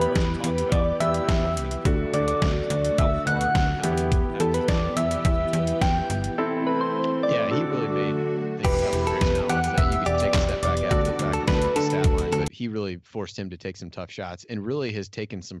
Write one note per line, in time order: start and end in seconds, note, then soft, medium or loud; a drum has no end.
0.00 1.83 E3 medium
0.00 0.98 B3 medium
0.00 1.83 B3 medium
0.00 0.98 E4 medium
0.00 0.98 G4 medium
0.00 1.83 G4 medium
0.00 0.68 B4 medium
0.00 closed hi-hat soft
0.15 0.35 E2 medium
0.15 kick loud
0.15 snare loud
0.15 closed hi-hat medium
0.44 0.64 E2 loud
0.44 closed hi-hat medium
0.58 closed hi-hat medium
0.72 0.92 E2 loud
0.72 0.98 D5 loud
0.72 kick loud
0.72 closed hi-hat medium
1.00 1.20 E2 loud
1.00 1.85 B3 medium
1.00 1.85 E4 soft
1.00 1.85 G4 medium
1.00 1.53 E5 loud
1.00 closed hi-hat medium
1.14 closed hi-hat medium
1.29 1.59 E2 loud
1.29 kick loud
1.29 snare loud
1.29 closed hi-hat medium
1.57 1.77 C2 medium
1.57 closed hi-hat medium
1.71 closed hi-hat medium
1.85 2.05 D2 loud
1.85 3.81 D3 medium
1.85 3.79 A3 medium
1.85 3.81 A3 medium
1.85 3.79 D4 medium
1.85 3.81 F#4 medium
1.85 3.79 F#4 medium
1.85 kick loud
1.85 closed hi-hat medium
2.14 2.33 D2 loud
2.14 2.27 D5 medium
2.14 closed hi-hat medium
2.28 3.00 D5 medium
2.28 closed hi-hat soft
2.42 2.62 D2 loud
2.42 kick loud
2.42 snare loud
2.42 closed hi-hat medium
2.70 2.90 D2 loud
2.70 closed hi-hat medium
2.85 closed hi-hat medium
2.98 3.18 D2 loud
2.98 3.28 E5 loud
2.98 kick loud
2.98 closed hi-hat medium
3.27 3.47 D2 loud
3.27 3.83 F#5 loud
3.27 closed hi-hat medium
3.41 closed hi-hat medium
3.55 3.75 D2 loud
3.55 kick loud
3.55 snare loud
3.55 closed hi-hat medium
3.83 4.23 E2 loud
3.83 7.48 E3 medium
3.83 6.06 B3 medium
3.83 6.36 B3 medium
3.83 6.06 E4 medium
3.83 6.06 G4 medium
3.83 6.36 G4 medium
3.83 closed hi-hat medium
3.98 closed hi-hat medium
4.12 kick loud
4.12 closed hi-hat medium
4.40 4.60 E2 loud
4.40 4.56 A4 medium
4.40 closed hi-hat medium
4.54 4.70 B4 medium
4.54 closed hi-hat soft
4.68 4.88 E2 loud
4.68 4.98 D5 medium
4.68 kick loud
4.68 snare loud
4.68 closed hi-hat medium
4.97 5.16 E2 loud
4.97 5.24 E5 loud
4.97 closed hi-hat medium
5.11 closed hi-hat medium
5.25 5.45 E2 loud
5.25 5.83 E5 loud
5.25 kick loud
5.25 closed hi-hat medium
5.53 5.73 E2 loud
5.53 closed hi-hat medium
5.67 closed hi-hat medium
5.82 6.01 E2 medium
5.82 6.24 G5 loud
5.82 kick loud
5.82 snare loud
5.82 closed hi-hat medium
6.10 6.30 G1 medium
6.10 closed hi-hat medium
6.24 closed hi-hat medium
6.38 8.62 A3 medium
6.38 7.49 C4 medium
6.38 7.50 C4 medium
6.38 7.49 E4 medium
6.38 7.49 A4 medium
6.67 6.82 B4 medium
6.81 7.25 C5 loud
7.23 8.08 D5 loud
7.51 8.63 D3 medium
7.51 8.62 D4 medium
7.51 8.62 F#4 medium
7.51 8.63 F#4 medium
7.51 8.62 A4 medium
8.64 8.84 E1 loud
8.64 10.89 E3 medium
8.64 10.89 B3 medium
8.64 10.87 E4 medium
8.64 10.87 G4 medium
8.64 10.89 G4 medium
8.64 8.73 G4 loud
8.64 9.51 B4 loud
8.64 10.87 B4 medium
8.64 kick loud
8.64 closed hi-hat medium
8.64 crash loud
8.79 closed hi-hat medium
8.93 9.13 E1 loud
8.93 closed hi-hat medium
9.07 9.16 A4 medium
9.07 closed hi-hat soft
9.21 9.41 E1 loud
9.21 9.38 B4 medium
9.21 kick loud
9.21 snare loud
9.21 closed hi-hat medium
9.35 closed hi-hat medium
9.49 9.69 E2 loud
9.49 9.58 G4 medium
9.49 9.77 F#5 loud
9.49 closed hi-hat medium
9.64 closed hi-hat medium
9.78 9.98 E1 loud
9.78 10.08 E5 loud
9.78 kick loud
9.78 closed hi-hat medium
9.92 closed hi-hat soft
10.06 10.26 E1 loud
10.06 10.15 G4 medium
10.06 10.62 D5 loud
10.06 closed hi-hat medium
10.20 closed hi-hat medium
10.34 10.54 E1 loud
10.34 kick loud
10.34 snare loud
10.34 clap loud
10.34 closed hi-hat medium
10.49 closed hi-hat soft
10.63 10.83 E1 loud
10.63 10.89 D5 loud
10.63 closed hi-hat medium
10.77 closed hi-hat medium
10.91 11.11 D2 loud
10.91 12.48 D3 medium
10.91 12.48 A3 medium
10.91 12.48 D4 medium
10.91 11.00 F#4 loud
10.91 12.48 F#4 medium
10.91 12.48 A4 medium
10.91 11.44 D5 loud
10.91 kick loud
10.91 closed hi-hat medium
11.05 closed hi-hat medium
11.19 11.39 D2 loud
11.19 closed hi-hat medium
11.33 11.42 A4 medium
11.33 closed hi-hat soft
11.47 11.67 D2 loud
11.47 11.77 B4 medium
11.47 11.65 B4 medium
11.47 kick loud
11.47 snare loud
11.47 closed hi-hat medium
11.62 closed hi-hat medium
11.76 12.06 D3 loud
11.76 12.48 A4 medium
11.76 11.85 A4 medium
11.76 closed hi-hat medium
11.90 closed hi-hat medium
12.04 12.24 D2 loud
12.04 kick loud
12.04 closed hi-hat medium
12.18 closed hi-hat soft
12.32 12.48 D2 loud
12.32 12.41 A4 medium
12.32 closed hi-hat medium